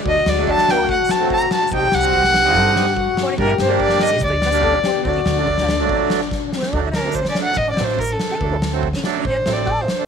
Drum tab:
SD |--o--oo---o---o-|--o--oo--ooo--o-|--o--oo---o---o-|--o--oo---ooo-oo|
BD |o---o---o---o---|o---o---o---o---|o---o---o---o---|o---o---o---o---|

SD |--o--oo---oo--o-|--o--oo---o---o-|
BD |o---o---o---o---|o---o---o---o---|